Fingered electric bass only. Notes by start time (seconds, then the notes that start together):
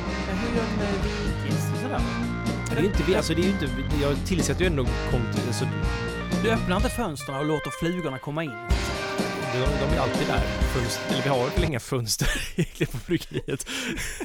0.06 C2
0.29 C1
0.54 A#1
0.78 C1
1.02 G#1
1.26 G#2
1.98 A#1
2.94 C2
3.66 F#1
3.90 F1
4.63 F1
4.87 G#1
5.11 G#2
5.84 A#1
8.70 C2
9.66 C2
9.90 C3
10.38 C2
10.61 C2
11.57 G1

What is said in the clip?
Men hur gör du med vildgäst och sådär då? Det är ju inte, vi- alltså det är ju inte, jag tillsätter ju ändå kont, alltså, Du öppnar inte fönstren och låter flugorna komma in, så att säga? Ja, de, de är alltid där. Fönster, eller vi har väl inga fönster egentligen på bryggeriet.